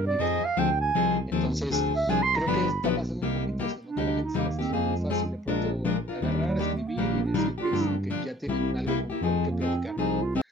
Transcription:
Already playing: G2
0.07 D5
0.18 F2 F3 C4 D#4 G#4 D#5
0.43 F2 F5
0.57 D2 F3 C4 D#4 G#4 G5
0.81 G#5
0.95 C2 F3 C4 D#4 G#4
1.31 D#2 F3 C4 D#4 G#4
1.69 D2 D3 F3 C4 D4 G#4
1.96 E5
2.07 C2 D3 F3 C4 D4 G#4 G#5
2.23 C6
2.36 A#5
2.45 G1 D3 F3 B3 D4 G4 B5
2.83 B1 D3 F3 B3 D4 G4
3.21 C2 C3 G3 A#3 D#4 G4
3.47 G#3
3.59 C3 G3 A#3 D#4 G4
3.87 D4
3.96 D2 C3 G3 A#3 D#4 G4
4.24 D#4
4.34 D#2 C3 G3 A#3 D#4 G4
4.59 A#3 C4 D#4 G4
4.71 F2 F3 A#3 C4 D#4 G#4
4.97 G#3
5.10 F3 C4 D#4 G#4
5.46 A#1 F3 G#3 D4 F4 A#4
5.85 F3 G#3 D4 F4 A#4
6.08 D4 F4 A#4
6.21 D#2 D#3 G3 A#3 D4 G4
6.48 G3
6.59 D#3 G3 A#3 D4 G4
6.77 A3
6.87 A#3
6.96 A#1 D#3 G3 A#3 D4 G4
7.26 D4
7.34 D#3 G3 A#3 D4 D#4 G4
7.58 A#3 D4 G4
7.63 F4
7.71 G2 D3 F3 A#3 D4 G4
8.10 D3 F3 A#3 D4 G4
8.46 C2 C3 G3 A#3 E4 G4
8.86 C3 G3 A#3 E4 G4
9.10 A#3 E4 G4
9.21 F2 F3 C4 D#4 G#4
9.50 A#3
9.60 F3 C4 D#4 G#4
9.87 D#4
9.97 C2 F3 C4 D#4 G#4
10.22 F4
10.35 F3 C4 D#4 G#4

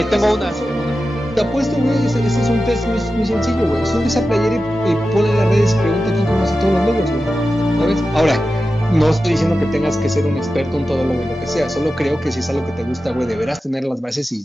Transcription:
Already playing: C2 C3 F3 A3 F4 A4 C5 D#5 F5
0.37 D2 D3 F3 A#3 F4 A#4 D5
0.41 D5
0.87 C5
1.35 A#1 A#2 F3 A#3 D4 A4 A#4 D5 F5
1.85 F3 A#4 F5
2.11 G4 G5
2.35 F3 A#4 F5
2.83 F3 F4 A#4 F5
2.87 F5
3.31 E1 E2 G3 E4 G4 A#4 E5
3.81 G3 A#4 E5
4.04 D4 D5
4.28 A1 A2 A3 E4 A4 C#5 E5
4.81 A3 A4 C#5
5.04 A4 A5
5.29 A3 A4 C#5
5.76 A3 G4 A4 C#5 D5 G5
6.24 D2 D3 A3 D4 F4 D5 F5
6.29 A4
6.74 A3 A4 D5
6.98 E4 E5
7.22 A#1 A#2 G3 D4 A#4 D5
7.27 A#4
7.77 G3 A#4 D5
8.02 G4 G5
8.29 A1 A2 A3 A4 C5 D5
8.80 A3 F4 A4 D5 F5
9.31 G1 G2 A3 E4 A4 C#5 E5
9.82 A3 A4 C#5
10.37 F1 F2 A3 D4 F4 A4 D5 F5
10.91 A3 A4 D5
11.46 A3 A4 D5
12.01 A3 A4
12.26 G5
12.53 A3 A4
13.08 A3 A4 F5

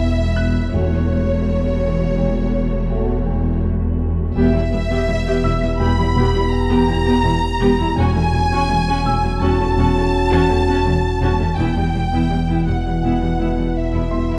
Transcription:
Already playing: E1 E2 B3 E4 E5
0.02 E2
0.36 E2 F#6
0.73 E1 E2 A3 F#4 C#5
1.10 E2
1.46 E3
1.83 E2
2.19 E2
2.54 E2
2.91 E2 A3 F#4
3.27 E2
3.63 E2
3.99 E2
4.34 E1 E2 B3 G4 E5
4.53 E2 G3 E4
4.71 E1 E2 E3 B3
4.89 E2 B3 G4
5.08 E1 E2 E3 G3 E4
5.26 E2 B3 G4
5.43 E1 E2 G3 E4 E6
5.61 E2 E3 B3
5.79 E1 E2 B3 G4 B5
5.97 E2 G3 E4
6.16 E1 E2 B3 G4
6.34 E2 G3 E4
6.51 E2 A#5
6.70 E2 B3 G4
6.88 E1 E2 G3 E4
7.06 E2 B3 G4
7.24 E1 E2 G3 E4
7.60 E1 E2 B3 G4
7.79 E2 G3 E4
7.96 E1 E2 C#4 F#4 G#5
8.15 E2 A3 C#4
8.33 E1 E2 F#3 A3
8.51 E2 C#4 F#4
8.69 E1 E2 E3 A3 C#4
8.87 E2 C#4 F#4
9.05 E1 E2 A3 C#4 E6
9.23 E2 F#3 A3
9.40 E1 E2 C#4 F#4 A5
9.58 E2 A3 C#4
9.77 E1 E2 C#4 F#4
9.96 E2 A3 C#4
10.13 E2
10.32 E2 C#4 F#4
10.49 E1 E2 A3 C#4
10.68 E2 C#4 F#4
10.85 E1 E2 A3 C#4
11.22 E1 E2 C#4 F#4
11.39 E2 A3 C#4
11.58 E1 E2 B2 B3 E4 G5
11.76 E2 G3 B3
11.93 E1 E2 E3 G3
12.12 E2 B3 E4
12.30 E1 E2 E3 G3 B3
12.48 E2 B3 E4
12.66 E1 E2 G3 B3 F#5
12.85 E2 E3 G3
13.03 E1 E2 B3 E4
13.21 E2 G3 B3
13.39 E1 E2 B3 E4
13.57 E2 G3 B3
13.75 E2 E5
13.93 E2 B3 E4
14.11 E1 E2 G3 B3 E5 C6
14.30 E2 B3 E4

